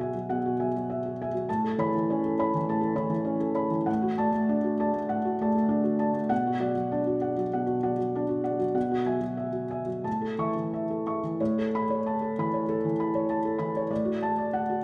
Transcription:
Already playing: B2 F#3 F#4 F#5
0.00 E5 G#5
0.14 F#3
0.29 B2 F#5
0.45 F#4
0.60 F#3 E5 G#5
0.76 F#3
0.90 E5
1.05 F#4
1.22 E5 G#5
1.34 F#3
1.49 A2 A5
1.64 A4
1.78 E3 C#5 B5
1.95 E3
2.10 C#4 C#5
2.25 A4
2.39 C#5 B5
2.54 E3
2.69 A2 A5
2.81 A4
2.96 E3 C#5 B5
3.10 E3
3.25 C#4 C#5
3.40 A4
3.54 C#5 B5
3.71 E3
3.86 A2 F#5
4.02 F#4
4.18 A3 D5 A5
4.32 A3
4.49 D4 D5
4.64 F#4
4.80 D5 A5
4.93 A3
5.09 A2 F#5
5.25 F#4
5.41 A3 D5 A5
5.55 A3
5.69 D4 D5
5.84 F#4
5.99 D5 A5
6.13 A3
6.29 B2 F#5
6.47 F#4
6.60 F#3 D5 F#5
6.75 F#3
6.92 D4 D5
7.07 F#4
7.21 D5 F#5
7.37 F#3
7.53 B2 F#5
7.66 F#4
7.83 F#3 D5 F#5
7.98 F#3
8.15 D4 D5
8.29 F#4
8.44 D5 F#5
8.59 F#3
8.74 B2 F#5
8.91 F#4
9.06 F#3 E5 G#5
9.21 F#3
9.37 E5
9.52 F#4
9.71 E5 G#5
9.85 F#3
10.04 A2 A5
10.22 A4
10.38 E3 E5 C#6
10.56 E3
10.74 E5
10.90 A4
11.06 E5 C#6
11.24 E3
11.40 A2 C#5
11.58 A4
11.75 B5
11.90 C#5
12.06 A5
12.22 A4
12.38 E3 B5
12.54 C#5
12.69 A4
12.85 E3
13.00 B5
13.15 C#5
13.29 A5
13.45 A4
13.58 E3 B5
13.77 C#5
13.90 A2 D5
14.05 F#4
14.23 A5
14.38 D5
14.53 F#5
14.69 F#4

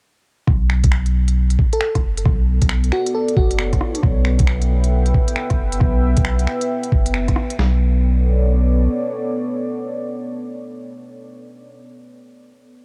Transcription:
0.47 B1, kick, cross-stick
0.70 finger snap
0.84 kick, closed hi-hat
0.92 finger snap
1.06 closed hi-hat
1.28 closed hi-hat
1.50 closed hi-hat
1.59 kick
1.73 A4, closed hi-hat
1.81 finger snap
1.95 kick, cross-stick, closed hi-hat
2.03 F#1
2.17 closed hi-hat
2.25 B1 B3, kick, cross-stick
2.46 A4
2.62 B1, kick, closed hi-hat
2.66 D5, finger snap
2.84 closed hi-hat
2.92 F#4, finger snap
3.06 C#5, closed hi-hat
3.15 A4
3.28 closed hi-hat
3.37 F#1 F#4, kick
3.51 closed hi-hat
3.59 finger snap
3.73 kick, cross-stick, closed hi-hat
3.81 cross-stick
3.95 closed hi-hat
4.03 B1, kick, cross-stick
4.23 B4, finger snap
4.30 E5 G5
4.39 kick, closed hi-hat
4.47 finger snap
4.62 closed hi-hat
4.84 closed hi-hat
5.06 closed hi-hat
5.14 kick
5.28 closed hi-hat
5.36 finger snap
5.50 kick, cross-stick, closed hi-hat
5.59 F#1
5.72 closed hi-hat
5.80 B1, kick, cross-stick
6.17 B1, kick, closed hi-hat
6.25 finger snap
6.39 closed hi-hat
6.47 finger snap
6.61 closed hi-hat
6.83 closed hi-hat
6.92 F#1, kick
7.06 closed hi-hat
7.14 finger snap
7.28 kick, cross-stick, closed hi-hat
7.36 cross-stick
7.50 closed hi-hat
7.59 B1 B3, snare
7.68 A4
7.74 C#5
7.79 D5

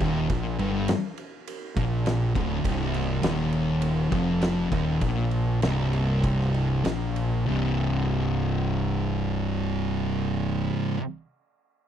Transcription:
0.00 D#1 D#2, kick, ride
0.29 A#1 A#2, kick, ride
0.59 G1 G2, ride
0.88 snare, ride
1.18 ride
1.47 ride
1.77 A#1 A#2, kick, ride
2.06 snare, ride
2.34 D1 D2, kick, ride
2.64 C1 C2, kick, ride
2.94 ride
3.23 D#1 D#2, snare, ride
3.52 ride
3.82 ride
4.11 F1 F2, kick, ride
4.42 snare, ride
4.71 D#1 D#2, kick, ride
5.01 A#1 A#2, kick, ride
5.31 ride
5.62 C1 C2, snare, ride
5.93 ride
6.24 kick, ride
6.40 snare
6.54 ride
6.85 A#1 A#2, snare, ride
7.16 ride
7.46 C1 C2 G2
7.50 C3

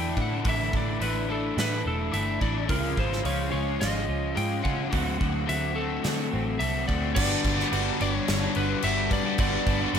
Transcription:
Already playing: E2 A2 D3 E3 A3 D4 E4 G5
0.16 A2 E3 A3 D4 E4, kick
0.22 F#5
0.44 A1 A2 D3 E3 A3 D4 E4, kick, open hi-hat
0.49 E5
0.73 A1 E3 A3 D4 E4 D5, kick
1.00 A1 D3 E3 A3 D4 E4 B4, open hi-hat
1.29 E3 A3 D4 E4 A4
1.56 A2 D3 E3 A3 D4 E4 B4, snare, open hi-hat
1.85 E1 A3 D4 E4 A4
2.12 G1 D3 E3 A3 D4 E4 E5, open hi-hat
2.40 A1 E3 A3 D4 E4 D5, kick
2.69 C#2 C#3 F3 G#3 C#4 F4 A#4, kick, open hi-hat
2.97 G#1 F3 G#3 C#4 F4 C5, kick
3.13 snare
3.23 C#2 C#3 F3 G#3 C#4 F4 C#5, open hi-hat
3.52 C#2 G#3 C#4 F4 C#5
3.80 G#1 C#3 F3 G#3 C#4 F4 D#5, snare, open hi-hat
4.09 C#2 G#3 C#4 F4
4.35 G#2 C#3 F3 G#3 C#4 G5, open hi-hat
4.39 F4
4.63 C#3 G#3 C#4 F4 F#5, kick
4.91 D2 D3 F#3 A3 C4 F#4, kick, open hi-hat
5.19 D2 F#3 A3 C4 F#4, kick
5.47 D2 D3 F#3 A3 C4 F#4 E5, open hi-hat
5.75 A3 C4 F#4 A4
6.02 D3 F#3 A3 C4 F#4, snare, open hi-hat
6.31 A1 A3 C4 F#4
6.59 C2 D3 A3 C4 F#4 E5, open hi-hat
6.87 D2 A3 C4 F#4 D5, kick
7.14 G1 G2 D3 G3 B3 D4 F#4 D5, kick, crash
7.43 G1 D3 G3 B3 D4, kick, crash
7.56 B3 D4 F#4, snare
7.60 G3
7.70 G1 G2 D3 G3 B3 D4 F#4, crash
7.99 G1 G2 D3 G3 B3 D4 F#4 D5, crash
8.13 G3 B3 D4 C#5, muted clean electric guitar stroke
8.28 G1, snare, crash
8.42 B3 D4 F#4
8.55 G1 D3 G3 B3 D4 B4, crash
8.59 F#4
8.69 G3 B3 D4, muted clean electric guitar stroke
8.82 G1 G2 D3 G3 B3 D4 E5, crash
8.87 F#4
9.10 D3 G3 B3 D4 D5, kick, crash
9.23 B3 D4 F#4
9.27 G3
9.38 G1 G2 D3 G3 B3 D4 F#4 D5, kick, crash
9.65 G1 D3 G3 B3 D4, kick, crash
9.79 G3 B3 D4 F#4
9.93 G1 G2 D3 G3 B3 D4 F#4, crash

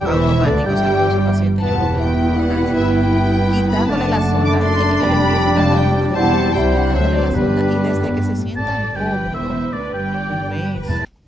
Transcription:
0.05 E1 E2 E3 E4 C5 E5
0.45 D2 D3 D4 B4 D5
0.64 G1 G2 G3 G4 E5 G5
1.60 E1 E2 B3 E4 G4 B4 F#5 A5
1.99 E5 G5
2.37 D5 F#5
2.75 G1 G2 B3 E4 B4 E5
2.95 E5 G5
3.70 G5 B5
3.89 F#1 F#2 A3 D4 D5 F#5 A5
4.45 B5 D6
4.64 A5 C6
5.01 F1 F2 G3 G4 G5 B5
5.58 F5 A5
5.77 D5 G5
6.16 E1 E2 G3 C4 E4 G4 C5 F#5 A5
6.55 C2 G3 E4 G4 C5 E5 G5
6.75 D4 D5 F#5
6.94 D2 F#3 C4 D4 A4 C5 E5
7.16 B4 D5
7.34 G1 G2 G3 B3 D4 G4 B4
7.77 G2
7.97 F#2
8.17 G2
8.38 A2
8.56 A1 A2 A4 D5 A5
8.95 G1 G2 G4 B4 G5
9.33 E1 E2 E4 C5 E5
9.73 D2 D4 B4 D5
9.92 G1 G2 G4 G5
10.13 D5
10.52 B4
10.88 E1 E2 E4 B4 A5
10.99 E2 E4 B4

